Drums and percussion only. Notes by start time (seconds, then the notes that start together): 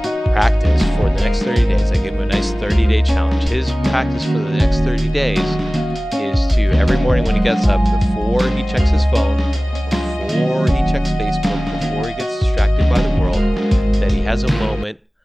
0.04 closed hi-hat
0.26 kick
0.42 closed hi-hat
0.65 snare
0.80 snare, closed hi-hat
1.02 kick
1.18 closed hi-hat
1.41 snare
1.56 kick, closed hi-hat
1.78 closed hi-hat
1.94 kick, closed hi-hat
2.32 snare, closed hi-hat
2.70 kick, closed hi-hat
3.08 closed hi-hat
3.31 snare
3.46 closed hi-hat
3.68 closed hi-hat
3.84 snare, closed hi-hat
4.22 closed hi-hat
4.60 kick, closed hi-hat
4.98 closed hi-hat
5.36 snare, closed hi-hat
5.59 snare
5.74 closed hi-hat
5.96 closed hi-hat
6.12 closed hi-hat
6.34 kick
6.50 closed hi-hat
6.73 snare
6.88 snare, closed hi-hat
7.10 kick
7.26 closed hi-hat
7.49 snare
7.64 kick, closed hi-hat
7.86 closed hi-hat
8.01 kick, closed hi-hat
8.39 snare, closed hi-hat
8.77 kick, closed hi-hat
9.15 closed hi-hat
9.39 snare
9.53 closed hi-hat
9.75 closed hi-hat
9.91 snare, closed hi-hat
10.29 closed hi-hat
10.67 kick, closed hi-hat
11.05 closed hi-hat
11.43 snare, closed hi-hat
11.67 snare
11.81 closed hi-hat
12.03 closed hi-hat
12.20 closed hi-hat
12.41 kick
12.58 closed hi-hat
12.81 snare
12.95 snare, closed hi-hat
13.17 kick
13.33 closed hi-hat
13.57 snare
13.71 kick, closed hi-hat
13.93 closed hi-hat
14.09 kick, closed hi-hat
14.47 snare, closed hi-hat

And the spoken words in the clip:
practice for the next 30 days, I gave him a nice 30 day challenge. His practice for the next 30 days is to every morning when he gets up, before he checks his phone, before he checks Facebook, before he gets distracted by the world, that he has a moment